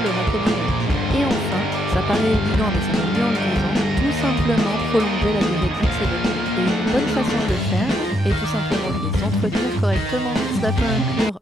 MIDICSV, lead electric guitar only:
0, 0, Header, 1, 2, 480
1, 0, Start_track
1, 0, Tempo, 412371
1, 1041, Time_signature, 4, 2, 24, 8
1, 13146, End_track
2, 0, Start_track
2, 0, Title_t, "Lead electric guitar"
2, 0, Program_c, 0, 29
2, 85, Note_on_c, 0, 74, 99
2, 549, Note_off_c, 0, 74, 0
2, 563, Note_on_c, 0, 74, 92
2, 897, Note_off_c, 0, 74, 0
2, 1070, Note_on_c, 0, 72, 96
2, 1523, Note_on_c, 0, 70, 89
2, 1549, Note_off_c, 0, 72, 0
2, 2016, Note_off_c, 0, 70, 0
2, 2032, Note_on_c, 0, 74, 107
2, 2511, Note_off_c, 0, 74, 0
2, 2518, Note_on_c, 0, 77, 96
2, 2966, Note_off_c, 0, 77, 0
2, 2970, Note_on_c, 0, 79, 98
2, 3460, Note_off_c, 0, 79, 0
2, 3470, Note_on_c, 0, 77, 92
2, 3930, Note_off_c, 0, 77, 0
2, 3935, Note_on_c, 0, 79, 110
2, 4422, Note_off_c, 0, 79, 0
2, 4439, Note_on_c, 0, 82, 109
2, 4911, Note_on_c, 0, 75, 103
2, 4914, Note_off_c, 0, 82, 0
2, 5390, Note_off_c, 0, 75, 0
2, 5413, Note_on_c, 0, 74, 94
2, 5869, Note_off_c, 0, 74, 0
2, 5874, Note_on_c, 0, 75, 113
2, 6824, Note_on_c, 0, 77, 102
2, 6845, Note_off_c, 0, 75, 0
2, 7780, Note_off_c, 0, 77, 0
2, 7785, Note_on_c, 0, 78, 104
2, 8445, Note_off_c, 0, 78, 0
2, 9213, Note_on_c, 0, 79, 81
2, 9360, Note_off_c, 0, 79, 0
2, 9365, Note_on_c, 0, 82, 78
2, 9517, Note_off_c, 0, 82, 0
2, 9522, Note_on_c, 0, 79, 102
2, 9674, Note_on_c, 0, 77, 85
2, 9676, Note_off_c, 0, 79, 0
2, 9825, Note_off_c, 0, 77, 0
2, 9825, Note_on_c, 0, 74, 88
2, 9952, Note_off_c, 0, 74, 0
2, 9956, Note_on_c, 0, 77, 90
2, 10133, Note_off_c, 0, 77, 0
2, 10164, Note_on_c, 0, 74, 79
2, 10280, Note_off_c, 0, 74, 0
2, 10293, Note_on_c, 0, 74, 104
2, 10539, Note_off_c, 0, 74, 0
2, 12087, Note_on_c, 0, 72, 106
2, 12296, Note_on_c, 0, 67, 98
2, 12316, Note_off_c, 0, 72, 0
2, 12540, Note_off_c, 0, 67, 0
2, 12567, Note_on_c, 0, 65, 89
2, 12779, Note_off_c, 0, 65, 0
2, 12784, Note_on_c, 0, 67, 81
2, 13023, Note_off_c, 0, 67, 0
2, 13028, Note_on_c, 0, 72, 101
2, 13146, Note_off_c, 0, 72, 0
2, 13146, End_track
0, 0, End_of_file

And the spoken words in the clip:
le raccommodage. Et enfin, ça paraît évident mais ça va mieux en le disant, tout simplement prolonger la durée de vie de ses vêtements. Et une bonne façon de le faire est tout simplement de les entretenir correctement. Cela peut inclure